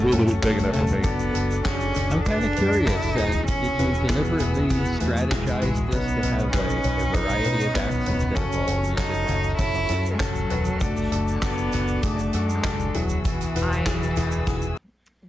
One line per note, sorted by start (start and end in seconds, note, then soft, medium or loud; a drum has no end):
0.00 1.06 C#3 medium
0.00 0.12 C#4 medium
0.00 0.12 F#4 medium
0.00 0.12 A4 loud
0.00 3.14 A4 medium
0.00 1.01 C#5 medium
0.00 3.14 F#5 medium
0.00 1.00 C#6 medium
0.11 0.38 F#2 medium
0.11 0.40 A3 medium
0.11 0.38 C#4 medium
0.11 0.38 F#4 medium
0.11 0.38 A4 medium
0.11 closed hi-hat medium
0.11 floor tom medium
0.11 shaker medium
0.28 shaker medium
0.42 0.68 F#1 loud
0.42 0.71 A3 medium
0.42 0.68 C#4 loud
0.42 0.68 F#4 medium
0.42 0.68 A4 loud
0.42 kick loud
0.42 snare loud
0.42 clap medium
0.42 closed hi-hat medium
0.42 shaker medium
0.58 closed hi-hat soft
0.58 floor tom medium
0.58 shaker soft
0.73 0.99 E1 medium
0.73 1.02 A3 medium
0.73 0.98 C#4 medium
0.73 0.99 F#4 medium
0.73 0.99 A4 medium
0.73 closed hi-hat medium
0.87 floor tom medium
0.87 shaker soft
1.02 1.29 F#1 medium
1.02 1.91 F#3 medium
1.02 1.60 B3 loud
1.02 1.29 D4 medium
1.02 1.29 F#4 medium
1.02 1.29 A4 medium
1.02 3.16 D6 medium
1.02 kick loud
1.02 closed hi-hat medium
1.02 shaker medium
1.19 shaker soft
1.34 1.60 F#1 medium
1.34 1.60 D4 medium
1.34 1.60 F#4 medium
1.34 1.60 A4 medium
1.34 closed hi-hat medium
1.34 shaker soft
1.51 shaker soft
1.64 1.90 F#1 loud
1.64 2.21 C#4 loud
1.64 1.90 D4 medium
1.64 1.90 F#4 medium
1.64 1.90 G#4 loud
1.64 kick loud
1.64 snare loud
1.64 clap medium
1.64 closed hi-hat medium
1.64 shaker medium
1.81 shaker soft
1.95 2.21 F#1 medium
1.95 2.21 D4 medium
1.95 2.21 F#4 medium
1.95 2.21 A4 medium
1.95 snare soft
1.95 closed hi-hat medium
1.95 floor tom medium
1.95 shaker soft
2.10 shaker soft
2.24 2.51 F#1 medium
2.24 2.87 D4 loud
2.24 2.51 D4 medium
2.24 2.51 F#4 medium
2.24 2.51 B4 medium
2.24 kick loud
2.24 closed hi-hat medium
2.24 shaker medium
2.41 shaker soft
2.56 2.82 F#2 medium
2.56 2.82 D4 medium
2.56 2.82 F#4 medium
2.56 2.82 B4 medium
2.56 closed hi-hat medium
2.56 floor tom medium
2.56 shaker medium
2.72 shaker medium
2.85 3.12 F#1 medium
2.85 3.12 D4 medium
2.85 3.17 E4 loud
2.85 3.12 F#4 medium
2.85 3.12 A4 loud
2.85 kick loud
2.85 snare loud
2.85 clap medium
2.85 closed hi-hat medium
2.85 shaker medium
3.02 closed hi-hat soft
3.02 floor tom medium
3.02 shaker soft
3.15 3.68 E1 medium
3.15 4.05 B2 medium
3.15 3.68 E3 medium
3.15 3.46 D#4 loud
3.15 3.68 F#4 medium
3.15 10.77 F#4 medium
3.15 3.68 G#4 medium
3.15 5.90 B4 medium
3.15 5.90 G#5 medium
3.15 5.90 E6 medium
3.15 closed hi-hat medium
3.32 floor tom medium
3.32 shaker medium
3.46 4.09 C#4 loud
3.46 kick loud
3.46 closed hi-hat medium
3.46 shaker medium
3.64 shaker soft
3.79 4.04 E1 medium
3.79 4.04 E4 medium
3.79 4.04 F#4 medium
3.79 4.04 B4 medium
3.79 closed hi-hat medium
3.79 shaker soft
3.94 shaker soft
4.08 4.34 E1 loud
4.08 4.68 B3 medium
4.08 4.34 E4 medium
4.08 4.35 F#4 medium
4.08 4.35 G#4 loud
4.08 kick loud
4.08 snare loud
4.08 clap medium
4.08 closed hi-hat medium
4.08 shaker medium
4.25 shaker soft
4.39 4.65 E1 medium
4.39 4.65 E4 medium
4.39 4.65 F#4 medium
4.39 4.65 G#4 medium
4.39 closed hi-hat medium
4.39 floor tom medium
4.39 shaker soft
4.55 shaker soft
4.69 4.95 E1 loud
4.69 5.01 B3 loud
4.69 4.96 E4 medium
4.69 4.96 F#4 medium
4.69 4.96 G#4 medium
4.69 kick loud
4.69 closed hi-hat loud
4.69 shaker medium
4.85 shaker soft
4.99 5.26 E2 medium
4.99 5.30 A3 medium
4.99 5.26 E4 medium
4.99 5.26 F#4 medium
4.99 5.26 B4 medium
4.99 closed hi-hat medium
4.99 shaker soft
5.17 shaker medium
5.30 5.57 E1 medium
5.30 5.88 G#3 medium
5.30 5.56 E4 loud
5.30 5.56 F#4 medium
5.30 5.57 G#4 loud
5.30 kick loud
5.30 snare loud
5.30 clap medium
5.30 closed hi-hat loud
5.30 shaker medium
5.46 closed hi-hat soft
5.46 floor tom medium
5.46 shaker soft
5.61 5.87 A1 medium
5.61 5.87 E4 medium
5.61 5.87 F#4 medium
5.61 5.87 B4 medium
5.61 closed hi-hat medium
5.76 floor tom medium
5.76 shaker medium
5.91 6.18 B1 loud
5.91 6.49 B3 loud
5.91 6.18 C#4 medium
5.91 6.18 D#4 medium
5.91 6.18 B4 medium
5.91 10.77 C#5 medium
5.91 8.34 B5 medium
5.91 8.34 D#6 medium
5.91 kick loud
5.91 closed hi-hat medium
5.91 shaker medium
6.08 shaker soft
6.23 6.48 B1 loud
6.23 6.48 C#4 medium
6.23 6.48 D#4 medium
6.23 6.48 B4 medium
6.23 closed hi-hat medium
6.23 shaker soft
6.39 shaker soft
6.52 6.79 B1 medium
6.52 7.15 C#4 loud
6.52 6.79 C#4 medium
6.52 6.79 D#4 medium
6.52 6.79 B4 loud
6.52 kick loud
6.52 snare loud
6.52 clap medium
6.52 closed hi-hat medium
6.52 shaker medium
6.69 shaker soft
6.83 7.09 B1 medium
6.83 7.09 C#4 medium
6.83 7.10 D#4 medium
6.83 7.10 C#5 medium
6.83 closed hi-hat medium
6.83 floor tom medium
6.83 shaker soft
6.99 shaker soft
7.14 7.40 B1 medium
7.14 7.40 C#4 medium
7.14 7.76 D#4 loud
7.14 7.40 D#4 medium
7.14 7.40 B4 medium
7.14 kick loud
7.14 closed hi-hat medium
7.14 shaker medium
7.29 shaker soft
7.44 7.70 B2 medium
7.44 7.70 C#4 medium
7.44 7.70 D#4 medium
7.44 7.70 B4 medium
7.44 closed hi-hat medium
7.44 shaker medium
7.60 shaker medium
7.74 8.01 B1 medium
7.74 8.37 B3 loud
7.74 8.01 C#4 medium
7.74 8.01 D#4 medium
7.74 8.01 B4 loud
7.74 kick loud
7.74 snare loud
7.74 clap medium
7.74 closed hi-hat loud
7.74 shaker medium
7.91 floor tom medium
7.91 shaker soft
8.06 8.32 E1 medium
8.06 8.32 C#4 medium
8.06 8.32 D#4 medium
8.06 8.32 B4 medium
8.06 closed hi-hat medium
8.20 floor tom medium
8.20 shaker medium
8.35 8.62 F#1 medium
8.35 9.24 C#3 medium
8.35 8.96 C#4 loud
8.35 8.62 C#4 medium
8.35 8.62 F#4 medium
8.35 8.62 A4 loud
8.35 12.90 A5 medium
8.35 10.78 C#6 medium
8.35 kick loud
8.35 closed hi-hat medium
8.35 shaker medium
8.52 closed hi-hat soft
8.52 shaker soft
8.67 8.93 F#1 loud
8.67 8.92 C#4 medium
8.67 8.92 F#4 medium
8.67 8.92 A4 medium
8.67 closed hi-hat medium
8.67 shaker soft
8.84 shaker soft
8.96 9.23 F#1 loud
8.96 9.23 C#4 medium
8.96 9.54 D#4 medium
8.96 9.23 F#4 medium
8.96 9.23 A4 loud
8.96 kick loud
8.96 snare loud
8.96 clap medium
8.96 closed hi-hat medium
8.96 shaker medium
9.14 shaker soft
9.28 9.54 F#1 loud
9.28 9.54 C#4 medium
9.28 9.54 F#4 medium
9.28 9.54 A4 medium
9.28 closed hi-hat medium
9.28 floor tom medium
9.28 shaker soft
9.43 shaker soft
9.57 9.84 F#1 medium
9.57 9.84 C#4 medium
9.57 10.08 E4 loud
9.57 9.84 F#4 medium
9.57 9.84 A4 medium
9.57 kick loud
9.57 closed hi-hat medium
9.57 shaker medium
9.74 shaker soft
9.89 10.14 F#2 loud
9.89 10.15 C#4 medium
9.89 10.15 F#4 medium
9.89 10.15 A4 medium
9.89 closed hi-hat medium
9.89 shaker medium
10.06 shaker medium
10.13 10.20 G#3 medium
10.18 10.45 F#1 medium
10.18 10.81 F#3 medium
10.18 10.45 C#4 loud
10.18 10.45 F#4 medium
10.18 10.45 A4 loud
10.18 kick loud
10.18 snare loud
10.18 clap medium
10.18 closed hi-hat medium
10.18 shaker medium
10.35 floor tom medium
10.35 shaker soft
10.50 10.76 E1 medium
10.50 10.76 C#4 medium
10.50 10.76 F#4 medium
10.50 10.76 B4 medium
10.50 closed hi-hat medium
10.65 floor tom medium
10.65 shaker medium
10.79 11.06 F#1 loud
10.79 11.68 F#3 medium
10.79 11.41 A3 loud
10.79 11.06 D4 medium
10.79 14.78 F#4 medium
10.79 11.06 F#4 medium
10.79 11.06 A4 loud
10.79 12.92 D5 medium
10.79 12.92 D6 medium
10.79 kick loud
10.79 closed hi-hat medium
10.79 shaker medium
10.97 shaker soft
11.11 11.36 F#1 medium
11.11 11.37 D4 medium
11.11 11.37 F#4 medium
11.11 11.37 A4 medium
11.11 closed hi-hat medium
11.11 shaker soft
11.28 shaker soft
11.41 11.67 F#1 medium
11.41 12.04 B3 loud
11.41 11.67 D4 loud
11.41 11.67 F#4 medium
11.41 11.68 A4 loud
11.41 kick loud
11.41 snare loud
11.41 clap medium
11.41 closed hi-hat medium
11.41 shaker medium
11.58 shaker soft
11.72 11.97 F#1 loud
11.72 11.98 D4 medium
11.72 11.98 F#4 medium
11.72 11.98 A4 medium
11.72 snare soft
11.72 closed hi-hat medium
11.72 floor tom medium
11.72 shaker medium
11.88 shaker soft
12.02 12.28 F#1 loud
12.02 12.50 A3 medium
12.02 12.29 D4 medium
12.02 12.29 F#4 medium
12.02 12.29 G#4 medium
12.02 kick loud
12.02 closed hi-hat loud
12.02 shaker medium
12.18 shaker soft
12.33 12.59 F#2 medium
12.33 12.59 D4 medium
12.33 12.59 F#4 medium
12.33 12.59 A4 medium
12.33 closed hi-hat medium
12.33 shaker soft
12.49 12.96 G#3 loud
12.49 shaker medium
12.64 12.89 F#1 loud
12.64 12.89 D4 loud
12.64 12.90 F#4 medium
12.64 12.90 A4 loud
12.64 kick loud
12.64 snare loud
12.64 clap medium
12.64 closed hi-hat loud
12.64 shaker medium
12.79 floor tom medium
12.79 shaker soft
12.94 13.45 E1 medium
12.94 13.82 B2 medium
12.94 13.25 F#3 medium
12.94 13.45 E4 medium
12.94 13.45 F#4 medium
12.94 13.45 G#4 medium
12.94 14.78 B4 medium
12.94 14.78 G#5 medium
12.94 14.78 E6 medium
12.94 closed hi-hat medium
13.09 floor tom medium
13.09 shaker soft
13.25 14.78 E3 loud
13.25 kick loud
13.25 closed hi-hat medium
13.25 shaker medium
13.41 closed hi-hat soft
13.41 shaker soft
13.56 13.81 E1 medium
13.56 13.81 E4 medium
13.56 13.81 F#4 medium
13.56 13.81 B4 medium
13.56 closed hi-hat medium
13.56 shaker soft
13.72 shaker soft
13.86 14.11 E4 medium
13.86 14.11 F#4 medium
13.86 14.12 G#4 loud
13.86 kick loud
13.86 snare loud
13.86 clap medium
13.86 closed hi-hat medium
13.86 shaker medium
14.03 shaker soft
14.16 14.41 E1 loud
14.16 14.42 E4 medium
14.16 14.42 F#4 medium
14.16 14.42 G#4 medium
14.16 snare soft
14.16 closed hi-hat medium
14.16 floor tom medium
14.16 shaker soft
14.31 shaker soft
14.47 14.72 E1 medium
14.47 14.72 E4 medium
14.47 14.73 F#4 medium
14.47 14.73 G#4 medium
14.47 kick loud
14.47 snare medium
14.47 shaker medium
14.62 shaker soft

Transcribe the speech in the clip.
hula hoop big enough for me. I'm kind of curious. Uh, did you deliberately strategize this to have a, a variety of acts instead of all music acts or something? We did. It's funny that you should ask that because um, I um,